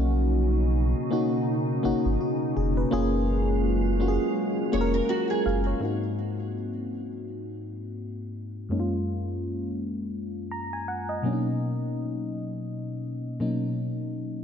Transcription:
Already playing: sub bass B1, ambient pad B2 C#3 C#4 D#4, fm electric piano A#3 C#4 D#4 F#4
1.11 fm electric piano A#3 C#4 D#4 F#4
1.83 sub bass G#1, fm electric piano A#3 C#4 D#4 F#4
2.05 sub bass G#1
2.21 fm electric piano F#4
2.56 sub bass F1, fm electric piano G#4
2.77 fm electric piano B4
2.91 sub bass F#1, ambient pad F#3 G#3 F4, fm electric piano A#3 C#4 F4 G#4
4.00 fm electric piano A#3 C#4 F4 F#4
4.08 fm electric piano G#4
4.72 sub bass F1, fm electric piano A#3 C#4 F4 G#4, nylon-string guitar C#5
4.81 fm electric piano A#4
4.94 nylon-string guitar A#4
5.09 nylon-string guitar F#4
5.30 nylon-string guitar G#4, fm electric piano G#5
5.46 sub bass F#1, fm electric piano F5
5.67 fm electric piano C#5
5.80 fm electric piano G#2 A#3 C4 D#4
5.84 fm electric piano F#4
8.69 fm electric piano F#2 G#3 A#3 C#4
8.73 fm electric piano D#4
8.80 fm electric piano F4
10.51 fm electric piano A#5
10.73 fm electric piano G#5
10.88 fm electric piano F#5
11.09 fm electric piano D#5
11.22 fm electric piano B2 F#3 A#3 C#4
11.27 fm electric piano D4
11.33 fm electric piano D#4
13.40 fm electric piano B2 F#3 A#3 C#4 D#4

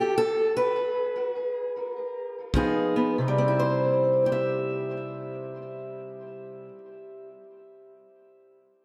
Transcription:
0.00 steel-string acoustic guitar G4
0.18 steel-string acoustic guitar A4
0.57 steel-string acoustic guitar B4
2.54 steel-string acoustic guitar C#3 F3 B3 D#4 G#4, kick
2.96 steel-string acoustic guitar B3
3.18 steel-string acoustic guitar C3
3.28 steel-string acoustic guitar G3
3.38 steel-string acoustic guitar C4
3.48 steel-string acoustic guitar E4
3.60 steel-string acoustic guitar C5
4.26 steel-string acoustic guitar G4
4.32 steel-string acoustic guitar E5

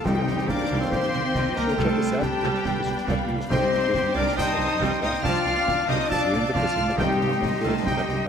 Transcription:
0.05 double bass section C2, timpani C3, viola section D#3 G3, trombone section D#3 C4, cello section G3, oboe D#4, french horn section G4, clarinet G4, flute G5, violin section G5 C6, trumpet G5, concert bass drum, snare
0.27 double bass section C2, viola section G3, snare
0.38 snare
0.48 double bass section C2, viola section G3, cello section D4, oboe A#4, french horn section D5, clarinet D5, flute F5, violin section D6, concert bass drum, snare
0.71 double bass section C2, viola section G3
0.80 cello section C4, oboe A4, french horn section C5, clarinet C5, violin section C6
0.91 double bass section C2, viola section G3, cello section C4, oboe G4, french horn section C5, clarinet C5, violin section C6, concert bass drum, snare
1.03 snare
1.13 double bass section C2, viola section G3, snare
1.35 double bass section C2, viola section G3, flute D#5, concert bass drum, snare
1.56 double bass section C2, viola section G3, cello section A#3, oboe G4, french horn section A#4, clarinet A#4, violin section A#5, snare
1.68 snare
1.76 double bass section C2, viola section G3 D4, trombone section G3, cello section A3, oboe F4, french horn section A4, clarinet A4, flute G5, violin section A5 B5, concert bass drum, snare
2.00 double bass section C2, viola section G3, snare
2.11 snare
2.19 double bass section C2, viola section G3, cello section G3, oboe D4, french horn section G4, clarinet G4, violin section G5, flute A5, concert bass drum, snare
2.42 double bass section C2, viola section G3, snare
2.55 snare
2.64 double bass section C2, viola section G3, trombone section B3, flute G5, concert bass drum, snare
2.86 double bass section C2, viola section G3, snare
2.98 snare
3.08 double bass section C2, viola section G3, flute F5, concert bass drum, snare
3.29 double bass section C2, viola section G3
3.41 snare
3.49 double bass section C2, timpani C3, viola section G3 D#4, trombone section G3 D#4, cello section C4, oboe G4, french horn section C5, clarinet C5, flute D#5, trumpet G5, violin section G5 C6, concert bass drum, snare, crash
3.73 double bass section C2, viola section G3, snare
3.84 snare
3.93 double bass section C2, viola section G3, flute G5, concert bass drum, snare
4.14 double bass section C2, viola section G3, cello section D4, oboe A#4, french horn section D5, clarinet D5, violin section D6
4.36 double bass section C2, trombone section G3 D#4, viola section G3, cello section D#4, oboe C5, french horn section D#5, clarinet D#5, trumpet G5, flute A5, violin section D#6, concert bass drum, snare
4.50 snare
4.58 double bass section C2, viola section G3, snare
4.80 double bass section C2, viola section G3, flute G5, concert bass drum, snare
5.01 double bass section C2, viola section G3, cello section D#4, oboe C5, french horn section D#5, clarinet D#5, violin section D#6, snare
5.14 snare
5.23 double bass section C2, viola section F3 D4, trombone section F3 D4, cello section F4, oboe D5, french horn section F5, clarinet F5, violin section A5 D6 F6, trumpet A5, concert bass drum, snare
5.45 double bass section C2, viola section F3, snare
5.57 snare
5.67 double bass section C2, viola section F3, concert bass drum, snare
5.87 double bass section C2, viola section F3, cello section D#4, oboe C5, french horn section D#5, clarinet D#5, violin section D#6, snare
6.00 snare
6.08 double bass section C2, trombone section F3 D4, viola section F3, cello section D4, oboe A4, french horn section D5, clarinet D5, flute F5, trumpet A5, violin section D6, concert bass drum, snare
6.33 double bass section C2, viola section F3, snare
6.44 snare
6.53 double bass section C2, viola section F3, cello section F4, oboe D5, french horn section F5, clarinet F5, flute A5, violin section F6, concert bass drum, snare
6.76 double bass section C2, viola section F3
6.89 snare
6.97 double bass section C2, trombone section C3 D#4, timpani C3, viola section D#3 D#4, cello section G3, oboe D#4, clarinet G4, french horn section G4, violin section G5 C6, flute G5, trumpet G5, concert bass drum, snare
7.20 double bass section C2, viola section D#3, snare
7.32 snare
7.42 double bass section C2, viola section D#3, flute D#5, concert bass drum, snare
7.63 double bass section C2, viola section D#3, cello section A3, oboe F4, french horn section A4, clarinet A4, violin section A5
7.85 double bass section C2, trombone section C3 D#4, viola section D#3, cello section G3, oboe D#4, french horn section G4, clarinet G4, trumpet G5, violin section G5, concert bass drum, snare
7.98 snare
8.08 double bass section C2, viola section D#3, snare

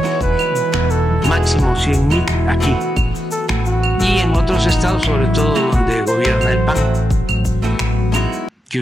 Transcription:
Already playing: ambient pad E3 F#4 B4 D#5 G#5, flugelhorn C#5
0.03 hollow-body jazz guitar G#3 B3 D#4 E4 F#4, shaker
0.21 fretless electric bass E1, flugelhorn B4, kick, shaker
0.39 claves, shaker
0.56 shaker
0.72 fretless electric bass E1, hollow-body jazz guitar E3 B3 D#4 E4 F#4, finger snap, shaker
0.90 flugelhorn A4, shaker
1.22 fretless electric bass E1, hollow-body jazz guitar G#3 B3 D#4 E4 F#4, flugelhorn G#4, claves, shaker
1.43 shaker
1.59 flugelhorn F#4, kick, shaker
1.77 fretless electric bass E1, shaker
1.93 kick, shaker
2.10 hollow-body jazz guitar G#3 B3 E4 F#4 D#5, claves, shaker
2.28 fretless electric bass E1, flugelhorn E4, finger snap, shaker
2.60 hollow-body jazz guitar E3 A3 B3 C4 F#4, shaker
2.81 shaker
2.96 fretless electric bass A1, ambient pad F#3, kick, claves, shaker
3.15 shaker
3.31 flugelhorn A4, shaker
3.48 fretless electric bass A1, hollow-body jazz guitar E3 A3 B3 C4 F#4, finger snap, shaker
3.66 flugelhorn F#4, shaker
3.83 claves
3.99 fretless electric bass A1, hollow-body jazz guitar E3 A3 B3 C4 F#4, kick, shaker
4.18 shaker
4.35 flugelhorn E4, kick, shaker
4.51 fretless electric bass A1, hollow-body jazz guitar E3 A3 B3 C4 F#4, shaker
4.69 flugelhorn D#4, kick, claves, shaker
4.87 shaker
5.03 fretless electric bass A1, flugelhorn E4, finger snap, shaker
5.38 shaker
5.55 hollow-body jazz guitar E3 A3 B3 C4 F#4, claves, shaker
5.72 fretless electric bass A1, flugelhorn F#4, kick, shaker
5.91 shaker
6.07 flugelhorn C5, shaker
6.24 fretless electric bass A1, hollow-body jazz guitar E3 F#3 A3 C4 F#4, finger snap, shaker
6.41 claves, shaker
6.74 fretless electric bass A1, hollow-body jazz guitar E3 F#3 A3 C4 F#4, shaker
6.95 shaker
7.11 kick, shaker
7.29 fretless electric bass A1, claves, shaker
7.45 kick, shaker
7.62 hollow-body jazz guitar E3 A3 B3 C4 F#4, shaker
7.79 fretless electric bass A1, finger snap, shaker
8.12 hollow-body jazz guitar G#3 B3 D#4 E4 F#4, claves, shaker
8.33 shaker

